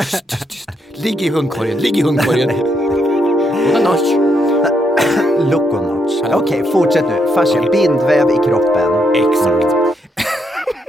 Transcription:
0, 0, Header, 1, 2, 480
1, 0, Start_track
1, 0, Key_signature, -2, "minor"
1, 0, Tempo, 500000
1, 9545, End_track
2, 0, Start_track
2, 0, Title_t, "Analog synth pad"
2, 0, Program_c, 0, 89
2, 712, Note_on_c, 0, 65, 72
2, 712, Note_on_c, 0, 67, 70
2, 712, Note_on_c, 0, 70, 85
2, 713, Note_on_c, 0, 62, 80
2, 6192, Note_off_c, 0, 62, 0
2, 6192, Note_off_c, 0, 65, 0
2, 6192, Note_off_c, 0, 67, 0
2, 6192, Note_off_c, 0, 70, 0
2, 6226, Note_on_c, 0, 63, 80
2, 6226, Note_on_c, 0, 65, 72
2, 6227, Note_on_c, 0, 69, 74
2, 6227, Note_on_c, 0, 72, 90
2, 9545, Note_off_c, 0, 63, 0
2, 9545, Note_off_c, 0, 65, 0
2, 9545, Note_off_c, 0, 69, 0
2, 9545, Note_off_c, 0, 72, 0
2, 9545, End_track
0, 0, End_of_file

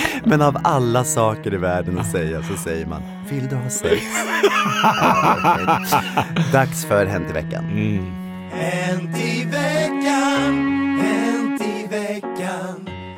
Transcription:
0, 0, Header, 1, 2, 480
1, 0, Start_track
1, 0, Tempo, 1273885
1, 55, Time_signature, 4, 2, 24, 8
1, 534, Tempo, 1224490
1, 1494, Tempo, 1197605
1, 2454, Tempo, 1147228
1, 3414, Tempo, 1321586
1, 3894, Tempo, 1176471
1, 4589, End_track
2, 0, Start_track
2, 0, Title_t, "Cello"
2, 0, Program_c, 0, 42
2, 51, Note_on_c, 0, 52, 47
2, 54, Note_on_c, 0, 37, 38
2, 280, Note_off_c, 0, 52, 0
2, 282, Note_off_c, 0, 37, 0
2, 289, Note_on_c, 0, 51, 43
2, 529, Note_off_c, 0, 51, 0
2, 532, Note_on_c, 0, 52, 50
2, 1011, Note_on_c, 0, 54, 49
2, 1013, Note_off_c, 0, 52, 0
2, 1250, Note_off_c, 0, 54, 0
2, 1253, Note_on_c, 0, 56, 46
2, 1489, Note_on_c, 0, 57, 50
2, 1493, Note_off_c, 0, 56, 0
2, 1726, Note_on_c, 0, 56, 49
2, 1731, Note_off_c, 0, 57, 0
2, 1970, Note_on_c, 0, 54, 62
2, 1972, Note_off_c, 0, 56, 0
2, 2442, Note_off_c, 0, 54, 0
2, 2451, Note_on_c, 0, 52, 54
2, 2687, Note_on_c, 0, 51, 49
2, 2693, Note_off_c, 0, 52, 0
2, 2917, Note_on_c, 0, 52, 62
2, 2926, Note_off_c, 0, 51, 0
2, 3158, Note_on_c, 0, 54, 52
2, 3160, Note_off_c, 0, 52, 0
2, 3410, Note_off_c, 0, 54, 0
2, 3410, Note_on_c, 0, 52, 63
2, 3884, Note_off_c, 0, 52, 0
2, 3891, Note_on_c, 0, 61, 80
2, 4589, Note_off_c, 0, 61, 0
2, 4589, End_track
0, 0, End_of_file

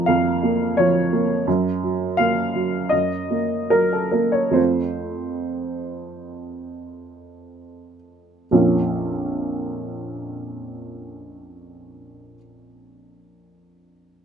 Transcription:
0, 0, Header, 1, 2, 480
1, 0, Start_track
1, 0, Key_signature, -5, "minor"
1, 0, Tempo, 693642
1, 1014, Time_signature, 4, 2, 24, 8
1, 1015, Tempo, 726392
1, 1975, Tempo, 796813
1, 2455, Tempo, 864553
1, 2935, Tempo, 927357
1, 3895, Tempo, 993377
1, 4375, Tempo, 1077199
1, 5335, Tempo, 1052632
1, 7461, End_track
2, 0, Start_track
2, 0, Title_t, "Upright piano"
2, 0, Program_c, 0, 0
2, 0, Control_c, 0, 64, 127
2, 0, Note_on_c, 0, 41, 55
2, 0, Note_on_c, 0, 53, 48
2, 0, Note_on_c, 0, 58, 42
2, 0, Note_on_c, 0, 82, 89
2, 43, Note_on_c, 0, 77, 73
2, 56, Note_off_c, 0, 41, 0
2, 56, Note_on_c, 0, 41, 50
2, 195, Note_off_c, 0, 53, 0
2, 300, Note_off_c, 0, 58, 0
2, 300, Note_on_c, 0, 58, 45
2, 525, Note_off_c, 0, 77, 0
2, 534, Note_on_c, 0, 73, 74
2, 549, Note_on_c, 0, 53, 50
2, 679, Note_off_c, 0, 58, 0
2, 781, Note_on_c, 0, 58, 40
2, 926, Note_off_c, 0, 53, 0
2, 988, Note_off_c, 0, 41, 0
2, 1016, Note_off_c, 0, 73, 0
2, 1019, Note_off_c, 0, 58, 0
2, 1019, Note_on_c, 0, 42, 57
2, 1027, Control_c, 0, 64, 0
2, 1032, Note_off_c, 0, 82, 0
2, 1144, Control_c, 0, 64, 127
2, 1257, Note_on_c, 0, 54, 43
2, 1481, Note_on_c, 0, 77, 79
2, 1495, Note_on_c, 0, 58, 39
2, 1633, Note_off_c, 0, 54, 0
2, 1728, Note_on_c, 0, 54, 42
2, 1879, Note_off_c, 0, 58, 0
2, 1950, Note_off_c, 0, 42, 0
2, 1958, Note_on_c, 0, 75, 59
2, 1973, Note_off_c, 0, 77, 0
2, 1973, Note_on_c, 0, 42, 41
2, 1985, Control_c, 0, 64, 0
2, 2080, Control_c, 0, 64, 127
2, 2115, Note_off_c, 0, 54, 0
2, 2207, Note_on_c, 0, 58, 34
2, 2446, Note_off_c, 0, 75, 0
2, 2447, Note_on_c, 0, 70, 68
2, 2457, Note_on_c, 0, 54, 44
2, 2568, Note_off_c, 0, 70, 0
2, 2572, Note_on_c, 0, 69, 51
2, 2593, Note_off_c, 0, 58, 0
2, 2676, Note_on_c, 0, 70, 49
2, 2683, Note_on_c, 0, 58, 33
2, 2690, Note_off_c, 0, 69, 0
2, 2790, Note_on_c, 0, 73, 56
2, 2804, Note_off_c, 0, 70, 0
2, 2837, Note_off_c, 0, 54, 0
2, 2896, Note_on_c, 0, 41, 43
2, 2898, Note_on_c, 0, 57, 31
2, 2906, Note_on_c, 0, 60, 30
2, 2907, Note_on_c, 0, 72, 57
2, 2912, Note_off_c, 0, 42, 0
2, 2915, Note_on_c, 0, 65, 33
2, 2924, Note_off_c, 0, 73, 0
2, 2932, Note_off_c, 0, 58, 0
2, 2944, Control_c, 0, 64, 0
2, 3038, Control_c, 0, 64, 127
2, 4603, Note_off_c, 0, 72, 0
2, 4825, Note_off_c, 0, 41, 0
2, 4825, Note_off_c, 0, 57, 0
2, 4829, Note_off_c, 0, 60, 0
2, 4832, Note_off_c, 0, 65, 0
2, 4857, Note_on_c, 0, 41, 37
2, 4861, Note_on_c, 0, 34, 45
2, 4862, Note_on_c, 0, 61, 38
2, 4863, Note_on_c, 0, 53, 36
2, 4865, Note_on_c, 0, 58, 37
2, 4867, Note_on_c, 0, 65, 38
2, 4870, Control_c, 0, 64, 0
2, 4966, Control_c, 0, 64, 127
2, 6596, Note_off_c, 0, 41, 0
2, 6600, Note_off_c, 0, 34, 0
2, 6600, Note_off_c, 0, 61, 0
2, 6602, Note_off_c, 0, 53, 0
2, 6604, Note_off_c, 0, 58, 0
2, 6606, Note_off_c, 0, 65, 0
2, 7461, End_track
0, 0, End_of_file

